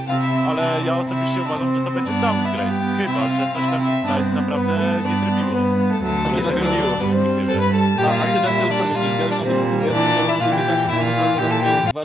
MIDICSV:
0, 0, Header, 1, 5, 480
1, 0, Start_track
1, 0, Tempo, 494234
1, 95, Time_signature, 4, 2, 24, 8
1, 5855, Tempo, 487409
1, 11647, End_track
2, 0, Start_track
2, 0, Title_t, "Violin"
2, 0, Program_c, 0, 40
2, 91, Note_on_c, 0, 77, 67
2, 211, Note_off_c, 0, 77, 0
2, 221, Note_on_c, 0, 76, 49
2, 572, Note_off_c, 0, 76, 0
2, 578, Note_on_c, 0, 74, 46
2, 814, Note_off_c, 0, 74, 0
2, 824, Note_on_c, 0, 72, 43
2, 902, Note_off_c, 0, 72, 0
2, 1054, Note_on_c, 0, 76, 48
2, 1428, Note_on_c, 0, 74, 49
2, 1443, Note_off_c, 0, 76, 0
2, 1529, Note_off_c, 0, 74, 0
2, 1535, Note_on_c, 0, 72, 51
2, 1904, Note_on_c, 0, 71, 47
2, 1918, Note_off_c, 0, 72, 0
2, 2006, Note_off_c, 0, 71, 0
2, 2012, Note_on_c, 0, 74, 58
2, 2385, Note_on_c, 0, 76, 45
2, 2399, Note_off_c, 0, 74, 0
2, 2492, Note_off_c, 0, 76, 0
2, 2498, Note_on_c, 0, 77, 55
2, 2547, Note_off_c, 0, 77, 0
2, 2622, Note_on_c, 0, 79, 56
2, 2982, Note_on_c, 0, 76, 58
2, 2997, Note_off_c, 0, 79, 0
2, 3110, Note_on_c, 0, 77, 58
2, 3125, Note_off_c, 0, 76, 0
2, 3471, Note_on_c, 0, 76, 59
2, 3486, Note_off_c, 0, 77, 0
2, 3589, Note_off_c, 0, 76, 0
2, 3603, Note_on_c, 0, 77, 50
2, 3648, Note_off_c, 0, 77, 0
2, 3724, Note_on_c, 0, 76, 58
2, 3951, Note_off_c, 0, 76, 0
2, 3956, Note_on_c, 0, 74, 64
2, 4002, Note_off_c, 0, 74, 0
2, 4067, Note_on_c, 0, 72, 48
2, 4430, Note_on_c, 0, 71, 55
2, 4445, Note_off_c, 0, 72, 0
2, 4659, Note_on_c, 0, 69, 50
2, 4674, Note_off_c, 0, 71, 0
2, 4901, Note_on_c, 0, 74, 54
2, 4915, Note_off_c, 0, 69, 0
2, 5268, Note_on_c, 0, 72, 58
2, 5283, Note_off_c, 0, 74, 0
2, 5384, Note_on_c, 0, 71, 60
2, 5398, Note_off_c, 0, 72, 0
2, 5755, Note_on_c, 0, 69, 53
2, 5770, Note_off_c, 0, 71, 0
2, 5847, Note_off_c, 0, 69, 0
2, 5852, Note_on_c, 0, 69, 74
2, 6207, Note_off_c, 0, 69, 0
2, 6217, Note_on_c, 0, 71, 56
2, 6335, Note_on_c, 0, 72, 62
2, 6349, Note_off_c, 0, 71, 0
2, 6448, Note_off_c, 0, 72, 0
2, 6454, Note_on_c, 0, 74, 68
2, 6811, Note_off_c, 0, 74, 0
2, 6828, Note_on_c, 0, 71, 58
2, 6874, Note_off_c, 0, 71, 0
2, 6939, Note_on_c, 0, 72, 67
2, 7289, Note_off_c, 0, 72, 0
2, 7298, Note_on_c, 0, 81, 79
2, 7345, Note_off_c, 0, 81, 0
2, 7423, Note_on_c, 0, 83, 56
2, 7537, Note_off_c, 0, 83, 0
2, 7543, Note_on_c, 0, 81, 75
2, 7774, Note_on_c, 0, 79, 93
2, 7789, Note_off_c, 0, 81, 0
2, 7895, Note_off_c, 0, 79, 0
2, 7905, Note_on_c, 0, 77, 66
2, 8254, Note_on_c, 0, 76, 71
2, 8269, Note_off_c, 0, 77, 0
2, 8487, Note_off_c, 0, 76, 0
2, 8493, Note_on_c, 0, 74, 71
2, 8571, Note_off_c, 0, 74, 0
2, 8732, Note_on_c, 0, 77, 72
2, 9081, Note_off_c, 0, 77, 0
2, 9087, Note_on_c, 0, 74, 72
2, 9135, Note_off_c, 0, 74, 0
2, 9205, Note_on_c, 0, 72, 69
2, 9557, Note_off_c, 0, 72, 0
2, 9577, Note_on_c, 0, 70, 72
2, 9679, Note_off_c, 0, 70, 0
2, 9685, Note_on_c, 0, 74, 95
2, 10045, Note_on_c, 0, 76, 73
2, 10060, Note_off_c, 0, 74, 0
2, 10161, Note_on_c, 0, 77, 80
2, 10175, Note_off_c, 0, 76, 0
2, 10275, Note_on_c, 0, 79, 73
2, 10290, Note_off_c, 0, 77, 0
2, 10641, Note_on_c, 0, 76, 77
2, 10655, Note_off_c, 0, 79, 0
2, 10761, Note_on_c, 0, 77, 75
2, 10776, Note_off_c, 0, 76, 0
2, 11121, Note_on_c, 0, 79, 76
2, 11136, Note_off_c, 0, 77, 0
2, 11252, Note_on_c, 0, 81, 75
2, 11267, Note_off_c, 0, 79, 0
2, 11356, Note_off_c, 0, 81, 0
2, 11362, Note_on_c, 0, 79, 79
2, 11603, Note_off_c, 0, 79, 0
2, 11607, Note_on_c, 0, 77, 96
2, 11647, Note_off_c, 0, 77, 0
2, 11647, End_track
3, 0, Start_track
3, 0, Title_t, "Violin"
3, 0, Program_c, 1, 40
3, 89, Note_on_c, 1, 65, 49
3, 138, Note_off_c, 1, 65, 0
3, 215, Note_on_c, 1, 64, 44
3, 568, Note_on_c, 1, 62, 38
3, 583, Note_off_c, 1, 64, 0
3, 813, Note_on_c, 1, 60, 41
3, 827, Note_off_c, 1, 62, 0
3, 1048, Note_off_c, 1, 60, 0
3, 1054, Note_on_c, 1, 64, 45
3, 1413, Note_on_c, 1, 62, 41
3, 1427, Note_off_c, 1, 64, 0
3, 1533, Note_on_c, 1, 60, 44
3, 1548, Note_off_c, 1, 62, 0
3, 1895, Note_off_c, 1, 60, 0
3, 1900, Note_on_c, 1, 59, 35
3, 2004, Note_off_c, 1, 59, 0
3, 2010, Note_on_c, 1, 62, 52
3, 2375, Note_on_c, 1, 64, 46
3, 2390, Note_off_c, 1, 62, 0
3, 2494, Note_on_c, 1, 65, 41
3, 2509, Note_off_c, 1, 64, 0
3, 2617, Note_on_c, 1, 67, 49
3, 2632, Note_off_c, 1, 65, 0
3, 2968, Note_off_c, 1, 67, 0
3, 2974, Note_on_c, 1, 64, 44
3, 3093, Note_on_c, 1, 65, 51
3, 3107, Note_off_c, 1, 64, 0
3, 3444, Note_off_c, 1, 65, 0
3, 3450, Note_on_c, 1, 64, 42
3, 3574, Note_on_c, 1, 65, 43
3, 3589, Note_off_c, 1, 64, 0
3, 3685, Note_off_c, 1, 65, 0
3, 3691, Note_on_c, 1, 64, 44
3, 3768, Note_off_c, 1, 64, 0
3, 3927, Note_on_c, 1, 62, 50
3, 4045, Note_on_c, 1, 60, 53
3, 4060, Note_off_c, 1, 62, 0
3, 4399, Note_off_c, 1, 60, 0
3, 4405, Note_on_c, 1, 59, 46
3, 4636, Note_on_c, 1, 57, 43
3, 4651, Note_off_c, 1, 59, 0
3, 4875, Note_off_c, 1, 57, 0
3, 4881, Note_on_c, 1, 62, 46
3, 5252, Note_on_c, 1, 60, 42
3, 5266, Note_off_c, 1, 62, 0
3, 5363, Note_on_c, 1, 59, 48
3, 5378, Note_off_c, 1, 60, 0
3, 5726, Note_on_c, 1, 57, 45
3, 5740, Note_off_c, 1, 59, 0
3, 5834, Note_off_c, 1, 57, 0
3, 5839, Note_on_c, 1, 57, 53
3, 6207, Note_on_c, 1, 59, 47
3, 6222, Note_off_c, 1, 57, 0
3, 6310, Note_off_c, 1, 59, 0
3, 6316, Note_on_c, 1, 60, 55
3, 6368, Note_off_c, 1, 60, 0
3, 6437, Note_on_c, 1, 62, 57
3, 6811, Note_on_c, 1, 59, 51
3, 6826, Note_off_c, 1, 62, 0
3, 6928, Note_on_c, 1, 60, 56
3, 6942, Note_off_c, 1, 59, 0
3, 7292, Note_on_c, 1, 69, 62
3, 7306, Note_off_c, 1, 60, 0
3, 7402, Note_off_c, 1, 69, 0
3, 7407, Note_on_c, 1, 71, 48
3, 7523, Note_off_c, 1, 71, 0
3, 7529, Note_on_c, 1, 69, 55
3, 7608, Note_off_c, 1, 69, 0
3, 7772, Note_on_c, 1, 67, 70
3, 7889, Note_off_c, 1, 67, 0
3, 7895, Note_on_c, 1, 65, 67
3, 8251, Note_on_c, 1, 64, 61
3, 8265, Note_off_c, 1, 65, 0
3, 8486, Note_off_c, 1, 64, 0
3, 8492, Note_on_c, 1, 62, 65
3, 8733, Note_on_c, 1, 65, 66
3, 8748, Note_off_c, 1, 62, 0
3, 9081, Note_off_c, 1, 65, 0
3, 9087, Note_on_c, 1, 62, 51
3, 9136, Note_off_c, 1, 62, 0
3, 9202, Note_on_c, 1, 60, 51
3, 9553, Note_off_c, 1, 60, 0
3, 9559, Note_on_c, 1, 58, 56
3, 9609, Note_off_c, 1, 58, 0
3, 9684, Note_on_c, 1, 62, 67
3, 10037, Note_off_c, 1, 62, 0
3, 10042, Note_on_c, 1, 64, 54
3, 10154, Note_off_c, 1, 64, 0
3, 10160, Note_on_c, 1, 65, 63
3, 10210, Note_off_c, 1, 65, 0
3, 10286, Note_on_c, 1, 67, 63
3, 10634, Note_off_c, 1, 67, 0
3, 10640, Note_on_c, 1, 64, 69
3, 10763, Note_off_c, 1, 64, 0
3, 10769, Note_on_c, 1, 65, 69
3, 11130, Note_on_c, 1, 67, 67
3, 11145, Note_off_c, 1, 65, 0
3, 11247, Note_on_c, 1, 69, 58
3, 11262, Note_off_c, 1, 67, 0
3, 11359, Note_off_c, 1, 69, 0
3, 11364, Note_on_c, 1, 67, 63
3, 11605, Note_off_c, 1, 67, 0
3, 11616, Note_on_c, 1, 65, 76
3, 11647, Note_off_c, 1, 65, 0
3, 11647, End_track
4, 0, Start_track
4, 0, Title_t, "Viola"
4, 0, Program_c, 2, 41
4, 95, Note_on_c, 2, 60, 40
4, 332, Note_off_c, 2, 60, 0
4, 340, Note_on_c, 2, 60, 32
4, 576, Note_off_c, 2, 60, 0
4, 581, Note_on_c, 2, 60, 35
4, 808, Note_off_c, 2, 60, 0
4, 814, Note_on_c, 2, 60, 35
4, 1053, Note_off_c, 2, 60, 0
4, 1066, Note_on_c, 2, 60, 30
4, 1295, Note_off_c, 2, 60, 0
4, 1301, Note_on_c, 2, 60, 31
4, 1536, Note_off_c, 2, 60, 0
4, 1552, Note_on_c, 2, 60, 35
4, 1783, Note_off_c, 2, 60, 0
4, 1797, Note_on_c, 2, 60, 30
4, 2022, Note_off_c, 2, 60, 0
4, 2028, Note_on_c, 2, 59, 36
4, 2261, Note_off_c, 2, 59, 0
4, 2273, Note_on_c, 2, 59, 33
4, 2500, Note_off_c, 2, 59, 0
4, 2506, Note_on_c, 2, 59, 39
4, 2740, Note_off_c, 2, 59, 0
4, 2748, Note_on_c, 2, 59, 35
4, 2974, Note_off_c, 2, 59, 0
4, 2980, Note_on_c, 2, 60, 34
4, 3211, Note_off_c, 2, 60, 0
4, 3217, Note_on_c, 2, 60, 33
4, 3457, Note_off_c, 2, 60, 0
4, 3467, Note_on_c, 2, 60, 39
4, 3696, Note_off_c, 2, 60, 0
4, 3702, Note_on_c, 2, 60, 38
4, 3940, Note_off_c, 2, 60, 0
4, 3945, Note_on_c, 2, 59, 43
4, 4180, Note_off_c, 2, 59, 0
4, 4188, Note_on_c, 2, 59, 33
4, 4420, Note_off_c, 2, 59, 0
4, 4427, Note_on_c, 2, 59, 42
4, 4655, Note_off_c, 2, 59, 0
4, 4661, Note_on_c, 2, 59, 37
4, 4894, Note_off_c, 2, 59, 0
4, 4906, Note_on_c, 2, 59, 37
4, 5134, Note_off_c, 2, 59, 0
4, 5140, Note_on_c, 2, 59, 38
4, 5373, Note_off_c, 2, 59, 0
4, 5378, Note_on_c, 2, 59, 36
4, 5603, Note_off_c, 2, 59, 0
4, 5609, Note_on_c, 2, 59, 39
4, 5841, Note_off_c, 2, 59, 0
4, 5847, Note_on_c, 2, 54, 50
4, 6087, Note_off_c, 2, 54, 0
4, 6091, Note_on_c, 2, 54, 37
4, 6327, Note_off_c, 2, 54, 0
4, 6333, Note_on_c, 2, 54, 49
4, 6572, Note_off_c, 2, 54, 0
4, 6580, Note_on_c, 2, 54, 44
4, 6816, Note_off_c, 2, 54, 0
4, 6822, Note_on_c, 2, 55, 44
4, 7051, Note_off_c, 2, 55, 0
4, 7057, Note_on_c, 2, 55, 39
4, 7290, Note_off_c, 2, 55, 0
4, 7299, Note_on_c, 2, 55, 48
4, 7532, Note_off_c, 2, 55, 0
4, 7537, Note_on_c, 2, 55, 43
4, 7770, Note_off_c, 2, 55, 0
4, 7776, Note_on_c, 2, 55, 55
4, 8011, Note_off_c, 2, 55, 0
4, 8021, Note_on_c, 2, 55, 43
4, 8249, Note_off_c, 2, 55, 0
4, 8255, Note_on_c, 2, 55, 54
4, 8482, Note_off_c, 2, 55, 0
4, 8488, Note_on_c, 2, 55, 48
4, 8727, Note_off_c, 2, 55, 0
4, 8735, Note_on_c, 2, 55, 49
4, 8969, Note_off_c, 2, 55, 0
4, 8977, Note_on_c, 2, 55, 43
4, 9209, Note_off_c, 2, 55, 0
4, 9222, Note_on_c, 2, 55, 52
4, 9449, Note_off_c, 2, 55, 0
4, 9458, Note_on_c, 2, 55, 53
4, 9687, Note_off_c, 2, 55, 0
4, 9696, Note_on_c, 2, 52, 56
4, 9927, Note_off_c, 2, 52, 0
4, 9933, Note_on_c, 2, 52, 48
4, 10167, Note_off_c, 2, 52, 0
4, 10175, Note_on_c, 2, 52, 56
4, 10406, Note_off_c, 2, 52, 0
4, 10412, Note_on_c, 2, 52, 51
4, 10646, Note_off_c, 2, 52, 0
4, 10659, Note_on_c, 2, 52, 46
4, 10887, Note_off_c, 2, 52, 0
4, 10893, Note_on_c, 2, 52, 52
4, 11128, Note_off_c, 2, 52, 0
4, 11140, Note_on_c, 2, 52, 50
4, 11368, Note_off_c, 2, 52, 0
4, 11374, Note_on_c, 2, 52, 52
4, 11606, Note_off_c, 2, 52, 0
4, 11611, Note_on_c, 2, 53, 55
4, 11647, Note_off_c, 2, 53, 0
4, 11647, End_track
5, 0, Start_track
5, 0, Title_t, "Cello"
5, 0, Program_c, 3, 42
5, 85, Note_on_c, 3, 48, 49
5, 516, Note_off_c, 3, 48, 0
5, 574, Note_on_c, 3, 48, 36
5, 1001, Note_off_c, 3, 48, 0
5, 1055, Note_on_c, 3, 48, 44
5, 1482, Note_off_c, 3, 48, 0
5, 1542, Note_on_c, 3, 48, 40
5, 1967, Note_off_c, 3, 48, 0
5, 2020, Note_on_c, 3, 43, 49
5, 2445, Note_off_c, 3, 43, 0
5, 2504, Note_on_c, 3, 43, 36
5, 2927, Note_off_c, 3, 43, 0
5, 2979, Note_on_c, 3, 48, 46
5, 3407, Note_off_c, 3, 48, 0
5, 3465, Note_on_c, 3, 48, 43
5, 3890, Note_off_c, 3, 48, 0
5, 3947, Note_on_c, 3, 43, 49
5, 4368, Note_off_c, 3, 43, 0
5, 4424, Note_on_c, 3, 43, 44
5, 4843, Note_off_c, 3, 43, 0
5, 4903, Note_on_c, 3, 43, 49
5, 5322, Note_off_c, 3, 43, 0
5, 5372, Note_on_c, 3, 43, 56
5, 5796, Note_off_c, 3, 43, 0
5, 5854, Note_on_c, 3, 38, 53
5, 6279, Note_off_c, 3, 38, 0
5, 6336, Note_on_c, 3, 38, 47
5, 6763, Note_off_c, 3, 38, 0
5, 6822, Note_on_c, 3, 43, 56
5, 7241, Note_off_c, 3, 43, 0
5, 7302, Note_on_c, 3, 43, 62
5, 7722, Note_off_c, 3, 43, 0
5, 7781, Note_on_c, 3, 46, 64
5, 8201, Note_off_c, 3, 46, 0
5, 8250, Note_on_c, 3, 46, 48
5, 8676, Note_off_c, 3, 46, 0
5, 8732, Note_on_c, 3, 46, 64
5, 9154, Note_off_c, 3, 46, 0
5, 9212, Note_on_c, 3, 46, 61
5, 9631, Note_off_c, 3, 46, 0
5, 9690, Note_on_c, 3, 46, 72
5, 10114, Note_off_c, 3, 46, 0
5, 10167, Note_on_c, 3, 46, 60
5, 10592, Note_off_c, 3, 46, 0
5, 10654, Note_on_c, 3, 46, 68
5, 11077, Note_off_c, 3, 46, 0
5, 11133, Note_on_c, 3, 46, 64
5, 11558, Note_off_c, 3, 46, 0
5, 11610, Note_on_c, 3, 45, 60
5, 11647, Note_off_c, 3, 45, 0
5, 11647, End_track
0, 0, End_of_file